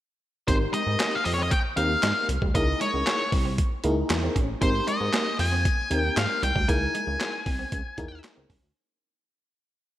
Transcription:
0.47 G#1 C4 D#4 G4 A#4 C5, kick, closed hi-hat
0.74 G#3 D#5, closed hi-hat
0.87 G#2, muted clean electric guitar stroke
1.00 A#3, snare, clap, closed hi-hat
1.15 F5
1.25 F2 D#5, muted clean electric guitar stroke, open hi-hat
1.34 C#5
1.38 C4
1.43 D#5
1.51 G5, kick, closed hi-hat
1.77 D#2 A#3 C4 D#4 G4 A#4 F5, closed hi-hat
2.03 G#2 G#3, snare, clap, closed hi-hat
2.29 C2, muted clean electric guitar stroke, closed hi-hat
2.42 D2 G3, kick
2.54 C#2 A#3 D#4 E4 G#4 A#4 D#5, kick, closed hi-hat
2.81 G#3 C#5, closed hi-hat
2.94 C#2, muted clean electric guitar stroke
3.07 A#3, snare, clap, closed hi-hat
3.32 C2, muted clean electric guitar stroke, kick, open hi-hat
3.45 C4
3.58 kick, closed hi-hat
3.84 C#2 A#3 D#4 E4 G#4 A#4, closed hi-hat
4.10 E2, muted clean electric guitar stroke, snare, clap, closed hi-hat
4.23 C4
4.36 A1 C#4, kick, closed hi-hat
4.61 G#1 C4 D#4 G4 A#4 C5, kick, closed hi-hat
4.87 G#3 D#5, closed hi-hat
5.00 G#2, muted clean electric guitar stroke
5.13 A#3, snare, clap, closed hi-hat
5.39 F2 G#5, muted clean electric guitar stroke, open hi-hat
5.52 C4
5.65 kick, closed hi-hat
5.90 D#2 A#3 C4 D#4 G4 A#4, closed hi-hat
5.95 G5
6.17 G#2 G#3 F5, snare, clap, closed hi-hat
6.43 C2 G5, muted clean electric guitar stroke, closed hi-hat
6.55 D2 G3, kick
6.68 C#2 A#3 D#4 E4 G#4 A#4 G#5, kick, closed hi-hat
6.94 G#3, closed hi-hat
7.07 C#2, muted clean electric guitar stroke
7.20 A#3, snare, clap, closed hi-hat
7.46 C2, muted clean electric guitar stroke, kick, open hi-hat
7.59 C4
7.72 C#2, kick, closed hi-hat
7.98 E2 A#3 D#4 E4 G#4 A#4, kick, closed hi-hat
8.11 D#2
8.24 muted clean electric guitar stroke, snare, clap, closed hi-hat
8.36 C#2 C4
8.50 C2 C#4, kick, open hi-hat
8.63 D2

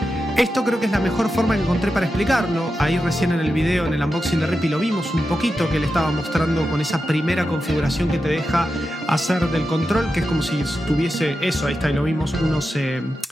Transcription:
Already playing: D3 G3 A#3 C4 D4 F4 G4 A#4
0.02 C2 A#3
0.15 D2
0.29 D4
0.42 muted clean electric guitar stroke
0.55 D4
0.69 A4
0.82 C4
0.95 A#1 G3 C4 D4 F4 A#4, muted clean electric guitar stroke
1.07 D4
1.34 F2
1.48 G1 C4 D4
1.61 F1
1.74 A#1 F3 G3 A#3 C4 C#4 F4 G4 A#4
1.81 C#4
2.01 F4, muted clean electric guitar stroke
2.14 A#1 G3
2.27 A#1
2.41 A3
2.54 F4, muted clean electric guitar stroke
2.67 A#3
2.80 F1 F3 G3 A3 C4 E4 F4 G4 A4 E5
3.06 E1 G3 C4 E4 F4 G4, muted clean electric guitar stroke
3.14 A4
3.20 A3
3.34 muted clean electric guitar stroke
3.46 E2 A3
3.59 G1 C4
3.73 A1
3.85 D2 D3 F3 A3 C4 D4 E4 C5
4.12 F3 D4 E4 C5 F5, muted clean electric guitar stroke
4.25 D2 C4
4.38 F2 E5
4.53 D4
4.66 muted clean electric guitar stroke
4.79 D4
4.92 C5
5.05 C4
5.17 D2 F3 D4 E4 C5 D5, muted clean electric guitar stroke
5.31 D4
5.45 D5
5.57 A2
5.70 G1 C4
5.84 A1
5.98 D2 F3 D4 E4 C5 F5
6.24 E3 F3 D4 C5, muted clean electric guitar stroke
6.37 D2 G3
6.50 D2
6.64 A3
6.77 muted clean electric guitar stroke
6.90 A3
7.03 C4
7.29 F2 E3 F3 D4 C5, muted clean electric guitar stroke
7.43 D4
7.56 muted clean electric guitar stroke
7.69 D2 C4
7.82 F1 A3
7.96 G1
8.09 C2 A#3 C4 D4 F4 C5
8.35 A#3 D4 E4 A#4 F5, muted clean electric guitar stroke
8.43 F4
8.49 C2 A#3
8.62 D2
8.76 D4
8.89 muted clean electric guitar stroke
9.02 D4
9.17 E5
9.28 C4
9.42 A#1 A#3 D4 F4 C5 D5, muted clean electric guitar stroke
9.55 D4
9.82 F2
9.95 G1 C4 G5
10.08 F1
10.21 A#1 C#3 G3 A#3 F4 G4 C#5 F5
10.47 A#3 F4 G4 C#5, muted clean electric guitar stroke
10.61 A#1 G3
10.75 A#1
10.87 A3
11.01 muted clean electric guitar stroke
11.14 A#3
11.27 C4
11.40 A#3 C#4 G4 C#5
11.54 C#2 A#3 F4 G4 C5, muted clean electric guitar stroke
11.62 C#5
11.67 A#3
11.80 A#1 A#3 C#4 G4 C#5, muted clean electric guitar stroke
11.93 C#2 A3
12.07 G3
12.20 C2
12.33 F1 E3 F3 G3 A3 C4 F4 G4 C5 E5 F5

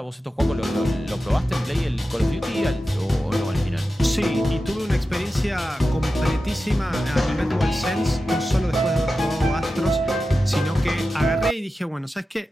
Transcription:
0.39 E2 G#3 B3 E4, kick, closed hi-hat
0.63 G#3 B3 F#4, cross-stick, closed hi-hat
0.74 G#3 B3 E4, closed hi-hat
0.85 kick, closed hi-hat
1.07 B1, closed hi-hat
1.20 closed hi-hat
1.30 B1, kick, closed hi-hat
1.52 cross-stick, closed hi-hat
1.64 closed hi-hat
1.75 kick, closed hi-hat
1.98 closed hi-hat
2.10 closed hi-hat
2.20 E2 G3 C4 E4, kick, closed hi-hat
2.42 cross-stick, closed hi-hat
2.54 G3 C4 E4, closed hi-hat
2.64 kick, closed hi-hat
2.87 G2, closed hi-hat
2.99 closed hi-hat
3.09 G2, kick, closed hi-hat
3.32 G3 C4 E4, cross-stick, closed hi-hat
3.44 closed hi-hat
3.55 kick, closed hi-hat
3.77 closed hi-hat
3.90 closed hi-hat
3.99 A1 A3 B3 E4, kick, closed hi-hat
4.22 A3 B3 E4, cross-stick, closed hi-hat
4.34 A3 B3 E4, closed hi-hat
4.44 kick, closed hi-hat
4.67 E2, closed hi-hat
4.79 closed hi-hat
4.90 E2, kick, closed hi-hat
5.13 cross-stick, closed hi-hat
5.25 closed hi-hat
5.35 kick, closed hi-hat
5.58 closed hi-hat
5.70 closed hi-hat
5.80 B1 F#3 B3 D#4, kick, closed hi-hat
6.03 cross-stick, closed hi-hat
6.14 F#3 B3 D#4, closed hi-hat
6.25 kick, cross-stick, closed hi-hat
6.48 F#2, closed hi-hat
6.60 closed hi-hat
6.70 F#2, kick, closed hi-hat
6.93 B1 F#3 B3 D#4, cross-stick, closed hi-hat
7.06 closed hi-hat
7.16 kick, snare
7.28 high tom
7.38 D#2, mid tom
7.50 floor tom
7.60 E2 G#3 B3 E4 G#5, kick, crash
7.83 F#5, cross-stick, closed hi-hat
7.95 G#3 B3 E4, closed hi-hat
8.06 kick, closed hi-hat
8.27 G#3 B3 E4 F#5, cross-stick, closed hi-hat
8.40 closed hi-hat
8.50 B1, kick, closed hi-hat
8.72 G#3 B3 D#4 E5, cross-stick, closed hi-hat
8.85 closed hi-hat
8.96 kick, closed hi-hat
9.08 cross-stick
9.18 G#3 B3 E4 G#5, closed hi-hat
9.30 closed hi-hat
9.40 E2 G3 C4 E4 G5, kick, closed hi-hat
9.63 cross-stick, closed hi-hat
9.75 G3 C4 E4, closed hi-hat
9.85 E5, kick, closed hi-hat
10.07 G3 C4 F#4 C5, cross-stick, closed hi-hat
10.20 closed hi-hat
10.30 G2, kick, closed hi-hat
10.52 G3 C4 F#4 C5, cross-stick, closed hi-hat
10.65 closed hi-hat
10.75 kick, closed hi-hat
10.87 cross-stick
10.97 G3 C4 E4, closed hi-hat
11.10 closed hi-hat
11.19 A1 A3 B3 E4 E5, kick, closed hi-hat
11.42 E5, cross-stick, closed hi-hat

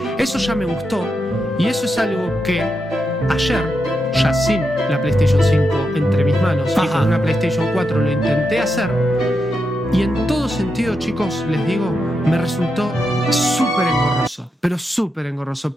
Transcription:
Already playing: G2 B3 B4
0.04 B3 E4 G4 E5 G5
0.19 G3
0.29 C5
0.35 G1 G2 B4
0.51 B3
0.67 B3 E4 E5 G5
0.84 A4 B4
1.00 B3 E4 G4 E5 G5
1.17 G3
1.32 A1 A2 C5
1.47 G3
1.63 E4 B4 E5 G5
1.80 E5
1.96 E4 A4 E5 G5
2.11 E3
2.26 A1 A2 C5
2.42 G3
2.58 E4 D5 E5 G5
2.75 E5
2.91 E4 C5 E5 G5
3.06 E3
3.21 C2 C3 A4
3.37 C4
3.53 E4 E5 C6
3.68 B4 E5
3.85 E4 C5 E5 C6
4.00 A3
4.15 C2 C3 E5
4.30 C4
4.46 E4 E5 C6
4.62 D5 E5
4.78 E4 C5 E5 C6
4.93 A3
5.08 G1 G2 B4
5.23 B3
5.38 E4 A4 E5 B5
5.55 E5
5.71 E4 G4 E5 B5
5.87 G3
6.02 G1 G2 B4
6.17 B3
6.33 E4 C5 E5 B5
6.49 E5
6.65 E4 B4 E5 B5
6.81 G3
6.96 A1 A2 C5
7.11 A3
7.27 E4 B4 E5 A5
7.43 E5
7.60 E4 A4 E5 A5
7.75 E3
7.91 A1 A2 C5
8.06 A3
8.23 E4 D5 E5 A5
8.40 E5
8.56 E4 C5 E5 A5
8.72 E3
8.87 B1 B2 B4
9.03 F#3
9.19 B3 D#4 G4 D#5 F#5
9.36 B4
9.52 B3 D#4 F#4 D#5 F#5
9.68 B3
9.83 C2 C3 E4
9.99 A3
10.15 A3 E4 E5 A5
10.33 D4 A4
10.50 B1 B2 B3 D#4 F#5 A5
10.67 F#4 B4
10.84 E1 E2 E3 E4
11.01 E4
11.19 B3 B4 E5 G5
11.38 G4
11.55 A3 B4 E5 G5
11.73 G3
11.90 E1 E2 E3 G3
12.07 E4
12.25 B3 B4 E5 G5
12.43 G4
12.61 C4 B4 E5 G5
12.76 B2 G3
12.81 B3
12.85 D4
12.90 B4
12.94 B1 B2 B3 F#4 B4 D5 D6
13.26 B3 D4 B4 D5 E5
13.42 F#5
13.58 B3 D4 E4 B4 D5 C#6
13.90 B1 B2 B5
14.22 B3 D4 B4 D5

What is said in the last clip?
eso ya me gustó y eso es algo que ayer, ya sin la PlayStation 5 entre mis manos y con una PlayStation 4 lo intenté hacer y en todo sentido, chicos, les digo, me resultó súper engorroso, pero súper engorroso.